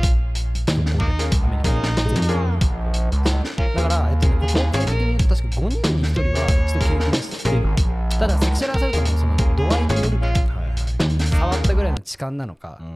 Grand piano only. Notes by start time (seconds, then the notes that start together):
1.19 C#4 F4 G#4 A#4
1.64 C#4 F4 G#4 A#4
2.29 C#4 F4 G#4 A#4
3.77 C#4 F4 G#4 A#4
4.23 C#4 F4 G#4 A#4
4.74 C#4 F4 G#4 C#5
6.35 C#4 F4 G#4 A#4
6.80 C#4 F4 G#4 A#4
7.45 C#4 F4 G#4 A#4
8.93 C#4 F4 G#4 A#4
9.39 C#4 F4 G#4 A#4
9.90 C#4 F4 G#4 C#5
11.51 C#4 F4 G#4 A#4